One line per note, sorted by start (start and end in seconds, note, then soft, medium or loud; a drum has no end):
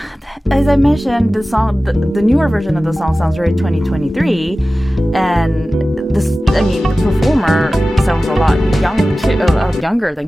0.45 0.84 G1 medium
0.45 1.93 G3 medium
0.45 1.93 B3 medium
0.45 1.93 D4 medium
0.45 1.93 F#4 medium
0.45 1.94 A4 medium
0.82 0.94 D2 medium
1.08 muted fingered electric bass stroke soft
1.20 1.32 G2 medium
1.45 muted fingered electric bass stroke soft
1.57 1.93 C2 medium
1.94 2.07 D#2 medium
1.94 3.43 G3 medium
1.94 3.43 D4 soft
1.94 3.43 D#4 soft
1.94 3.43 F4 medium
1.94 3.44 A#4 medium
2.20 muted fingered electric bass stroke soft
2.31 2.56 D#2 medium
2.69 2.94 D#3 medium
2.95 3.20 G5 medium
2.95 muted fingered electric bass stroke soft
3.08 3.32 D#2 medium
3.20 3.44 D#5 soft
3.46 3.83 F2 medium
3.46 4.95 G3 medium
3.46 4.94 C4 medium
3.46 4.95 E4 medium
3.46 4.95 F4 medium
3.46 4.95 A4 medium
3.83 3.95 C2 medium
4.09 muted fingered electric bass stroke soft
4.20 4.33 F3 medium
4.47 muted fingered electric bass stroke soft
4.58 4.94 C2 medium
4.97 5.09 A1 medium
4.97 5.72 A3 medium
4.97 5.73 C#4 medium
4.97 5.72 E4 medium
4.97 5.73 G#4 medium
4.97 5.72 B4 medium
5.23 muted fingered electric bass stroke soft
5.36 5.59 A1 medium
5.72 5.96 D2 medium
5.72 6.47 A3 medium
5.72 6.48 C4 medium
5.72 6.49 E4 medium
5.72 6.47 F#4 medium
5.72 6.47 B4 medium
5.97 muted fingered electric bass stroke soft
6.10 6.34 D2 medium
6.46 6.71 G1 medium
6.46 9.81 G3 medium
6.46 9.81 A3 medium
6.46 6.68 A3 medium
6.46 9.81 B3 medium
6.46 6.68 D4 medium
6.46 6.68 F#4 medium
6.46 6.68 G4 medium
6.46 6.57 G4 medium
6.46 9.81 A4 medium
6.46 6.68 B4 medium
6.46 kick loud
6.46 crash medium
6.46 high conga medium
6.46 low conga medium
6.61 6.78 G4 medium
6.72 6.90 A3 medium
6.72 6.90 D4 medium
6.72 6.90 F#4 medium
6.72 6.91 G4 medium
6.72 6.91 B4 medium
6.72 closed hi-hat medium
6.84 7.08 G1 medium
6.84 7.02 F#4 medium
6.84 low conga medium
6.97 7.33 A3 medium
6.97 7.33 D4 medium
6.97 7.33 F#4 medium
6.97 7.33 G4 medium
6.97 7.33 A4 medium
6.97 closed hi-hat medium
6.97 high conga medium
7.10 7.34 G1 medium
7.10 low conga soft
7.22 snare loud
7.22 closed hi-hat medium
7.22 low conga medium
7.35 low conga soft
7.48 7.60 G2 medium
7.48 7.66 A3 medium
7.48 7.65 D4 medium
7.48 7.66 D4 medium
7.48 7.66 F#4 medium
7.48 7.66 G4 medium
7.48 7.66 B4 medium
7.48 closed hi-hat medium
7.48 high conga medium
7.61 muted fingered electric bass stroke soft
7.61 low conga medium
7.73 7.85 G1 medium
7.73 8.09 A3 medium
7.73 8.09 D4 medium
7.73 7.90 E4 medium
7.73 8.09 F#4 medium
7.73 8.09 G4 medium
7.73 8.09 B4 medium
7.73 closed hi-hat medium
7.97 8.21 G1 medium
7.97 8.07 G4 medium
7.97 kick loud
7.97 closed hi-hat medium
7.97 high conga medium
7.97 low conga medium
8.10 8.27 G4 medium
8.23 8.41 A3 medium
8.23 8.41 D4 medium
8.23 8.41 F#4 medium
8.23 8.41 G4 medium
8.23 8.41 B4 medium
8.23 closed hi-hat medium
8.36 8.59 G1 medium
8.36 8.54 F#4 medium
8.36 low conga medium
8.48 8.83 A3 medium
8.48 8.84 D4 medium
8.48 8.83 F#4 medium
8.48 8.84 G4 medium
8.48 8.84 A4 medium
8.48 kick medium
8.48 closed hi-hat medium
8.48 high conga medium
8.60 8.84 G1 medium
8.60 low conga soft
8.73 snare medium
8.73 closed hi-hat medium
8.73 low conga medium
8.86 low conga soft
8.98 9.10 G2 medium
8.98 9.16 A3 medium
8.98 9.16 D4 medium
8.98 9.16 F#4 medium
8.98 9.17 G4 medium
8.98 9.17 A4 medium
8.98 closed hi-hat medium
8.98 high conga medium
9.11 muted fingered electric bass stroke soft
9.11 low conga medium
9.23 9.35 G1 medium
9.23 9.58 A3 medium
9.23 9.59 D4 medium
9.23 9.41 E4 medium
9.23 9.59 F#4 medium
9.23 9.59 G4 medium
9.23 9.59 A4 medium
9.23 closed hi-hat medium
9.48 9.72 G1 medium
9.48 9.57 G4 medium
9.48 kick loud
9.48 closed hi-hat medium
9.48 high conga medium
9.48 low conga medium
9.61 9.79 G4 medium
9.73 9.81 A3 medium
9.73 9.81 D4 medium
9.73 9.81 F#4 medium
9.73 9.81 G4 medium
9.73 9.81 B4 medium
9.73 closed hi-hat medium